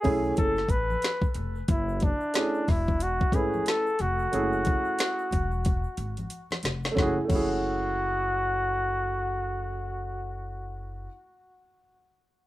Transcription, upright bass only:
0.05 B1
0.38 F#1
0.69 A1
1.35 F1
1.68 F#1
2.69 E1
3.33 G#1
4.00 F1
4.33 F#1
5.33 E1
5.98 G#1
6.64 F1
6.97 F#1
7.30 F#1

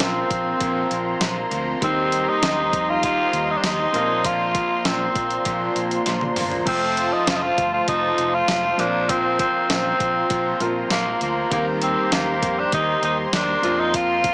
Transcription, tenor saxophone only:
0.01 C4
1.84 C4
2.29 D#4
2.90 F4
3.05 F4
3.51 D#4
3.57 D4
3.64 D#4
4.26 F4
4.86 C4
6.68 C4
7.13 D#4
7.28 F4
7.35 D#4
7.42 F4
7.73 F4
7.89 D#4
8.34 F4
8.80 D4
9.10 C4
9.40 C4
9.70 C4
10.92 A#3
11.22 A#3
11.53 A#3
11.83 C4
12.13 A#3
12.59 D4
12.74 D#4
13.04 D#4
13.34 D4
13.80 D#4
13.95 F4

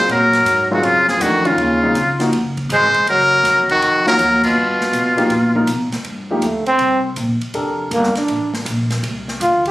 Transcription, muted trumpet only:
0.11 A#4
0.74 F#4
0.85 F4
1.09 G#4
1.22 F#4
1.47 F4
2.73 C5
3.09 A#4
3.71 F#4
4.08 A#4
4.44 F4

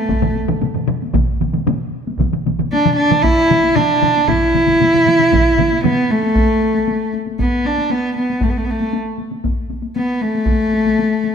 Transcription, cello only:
Already playing: A3
2.72 D4
2.96 D4
3.22 E4
3.75 D4
4.27 E4
5.85 B3
6.10 A3
7.40 B3
7.66 D4
7.91 B3
8.17 B3
8.42 A3
8.49 B3
8.57 A3
8.64 B3
8.70 A3
9.96 B3
10.22 A3

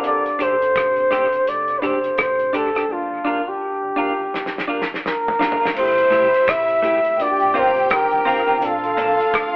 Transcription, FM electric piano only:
Already playing: C5 F5
0.02 C4 D4 G4
0.08 A4
2.87 G2 A#3 D4
2.92 F4 A5
5.74 A3 C4 E4
5.80 G4
7.17 A#3 D4
7.22 F4 F#4
7.30 G4
8.60 C4 D4
8.64 F4 A4

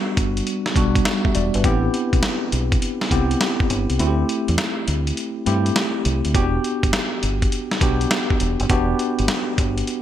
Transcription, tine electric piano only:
Already playing: G3 B3 D4 F#4
0.76 G3 B3 D4 F#4
1.25 G4 E5
1.35 F#4 D5
1.55 D4 B4
1.64 B3 C4 E4 G4
3.11 B3 C4 E4 G4
3.99 A3 C4 E4 F#4
4.07 G4
5.46 A3 C4 E4 G4
6.34 B3 D4 F#4 G4
7.81 B3 D4 F#4 G4
8.70 B3 D4 F#4 G4

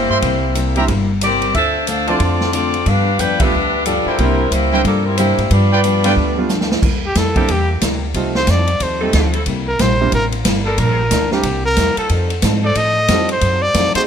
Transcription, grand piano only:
0.77 G3 A#3 C4 D4 E4
2.08 F3 A3 C4 D4 E4
3.40 G3 A3 B3 D4 F4
4.19 G3 A#3 C4 D4 E4
4.73 G3 A#3 C4 D4 G4
5.19 G3 A#3 C4 D4 G4
6.04 G3 A3 B3 D4 F4
6.37 G3 A3 B3 D4 F4
7.36 G3 A#3 C4 D4 E4
8.15 G3 A3 C4 D#4 F4
9.02 G3 A3 C4 D#4 G4
10.01 G3 A#3 C4 D4 E4
11.32 G3 C4 D4 E4 A#4
13.10 G3 C4 D#4 F4 A4
13.95 A3 C4 D#4 F#4 G#4

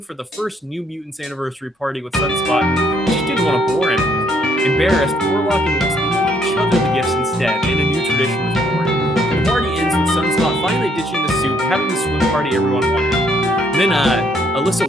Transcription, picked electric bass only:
2.15 C2
2.61 F2
2.91 C2
3.37 A#1
3.67 C2
3.98 A2
4.43 C3
4.74 D#2
5.20 G2
5.49 D#2
5.81 A#1
6.24 C2
6.56 A#1
7.02 F1
7.33 A#1
7.63 F2
8.09 A#2
8.40 A#1
8.86 D2
9.16 A#1
9.46 C2
9.92 F2
10.22 C2
10.66 A#1
10.98 C2
11.29 A2
11.75 C3
12.05 D#2
12.52 G2
12.82 D#2
13.12 A#1
13.57 C2
13.88 A#1
14.34 F1
14.64 A#1

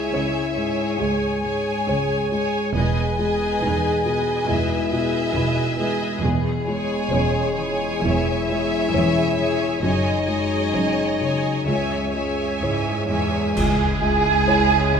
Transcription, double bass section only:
0.14 C#2
1.01 C#2
1.88 C#2
2.75 E1
3.62 E1
4.48 E1
5.34 E1
6.23 E1
7.11 E1
8.03 E1
8.93 E1
9.82 F#1
10.73 F#1
11.66 C#2
12.62 C#2
13.57 C#2

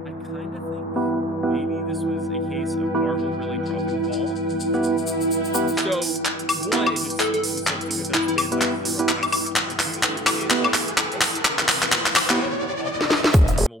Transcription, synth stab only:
0.96 B3 E4 G4 B4
1.43 B3 E4 G4 B4
2.95 B3 E4 G4 B4
4.74 B3 E4 G4 B4
5.55 B3 E4 G4 B4
6.73 B3 E4 G4 B4
8.52 B3 E4 G4 B4
8.99 B3 E4 G4 B4
10.51 B3 E4 G4 B4
12.30 B3 E4 G4 B4

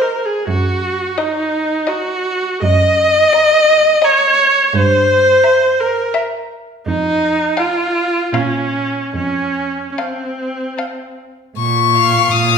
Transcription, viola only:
0.01 A#4
0.25 G#4
0.48 F#4
1.18 D#4
1.89 F#4
2.62 D#5
4.04 C#5
4.75 C5
5.80 A#4
6.86 D#4
7.59 F4
8.33 C#4
9.15 C#4
9.92 C#4
9.99 C4
11.95 F4

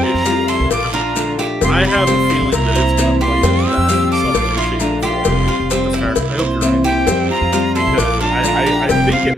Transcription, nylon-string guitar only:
0.02 G3 C4 G4
0.24 F3 G3 C4 G4
0.70 muted nylon-string guitar stroke
0.92 A3 D4 F4
1.15 D3 A3 D4 F4
1.38 A3 D4 F4
1.61 F3 G3 C4 G4
1.83 G3 C4 G4
2.06 F3 G3 C4 G4
2.52 muted nylon-string guitar stroke
2.74 A#3 C4 E4
2.97 C3 E3 A#3 C4 E4
3.20 A#3 C4 E4
3.43 F3 G3 C4 G4
3.66 G3 C4 G4
3.88 F3 G3 C4 G4
4.34 muted nylon-string guitar stroke
4.57 A3 D4 F4
4.80 D3 A3 D4 F4
5.02 A3 D4 F4
5.25 F3 G3 C4 G4
5.47 G3 C4 G4
5.70 F3 G3 C4 G4
6.16 muted nylon-string guitar stroke
6.38 A#3 C4 E4
6.61 C3 E3 A#3 C4 E4
6.84 A#3 C4 E4
7.07 F3 G3 C4 G4
7.29 G3 C4 G4
7.52 F3 G3 C4 G4
7.98 muted nylon-string guitar stroke
8.20 A3 D4 F4
8.43 D3 A3 D4 F4
8.66 A3 D4 F4
8.88 F3 G3 C4 G4
9.12 G3 C4 G4

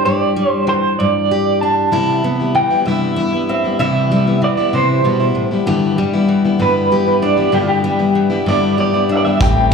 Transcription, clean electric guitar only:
0.05 D5
0.50 C5
0.69 C5
0.99 D5
1.61 A5
2.55 G5
2.86 E5
3.49 E5
3.80 E5
4.44 D5
4.75 C5
6.62 B4
7.23 D5
7.54 G4
7.61 F4
7.68 G4
8.49 D5
8.80 D5
9.12 E5
9.17 D5
9.25 E5
9.42 G5

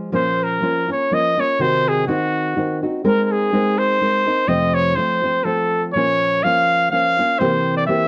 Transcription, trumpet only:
0.15 C5
0.43 A#4
0.92 C#5
1.14 D#5
1.40 C#5
1.61 C5
1.88 G#4
2.08 F#4
3.06 A#4
3.24 A#4
3.32 G#4
3.78 C5
4.48 D#5
4.75 C#5
4.95 C5
5.44 A4
5.93 C#5
6.43 F5
6.91 F5
7.39 C5
7.77 D5
7.87 E5

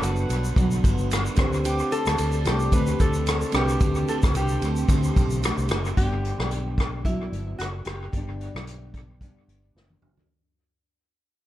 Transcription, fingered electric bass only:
0.02 F#1
0.30 B1
0.56 B1
0.84 G1
1.38 D2
2.07 D2
2.19 D2
2.46 C2
2.72 D2
3.00 D2
3.54 C2
3.81 D2
4.24 D2
4.35 C2
4.62 D2
4.88 D2
5.16 B1
5.58 C2
5.70 F#1
5.97 G1
6.39 B1
7.32 G1
7.59 F#1
7.86 F#1
8.13 G1
8.55 B1
9.48 G1
9.75 F#1
10.02 F#1

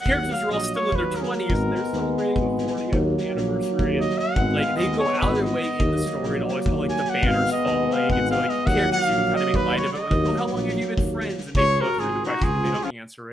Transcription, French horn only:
0.07 A#3
1.50 B3
2.92 A#3
4.36 B3
5.80 A#3
7.23 B3
8.67 A#3
10.10 A#3
11.80 C#4
12.24 C#4
12.64 C#4
12.82 C#4

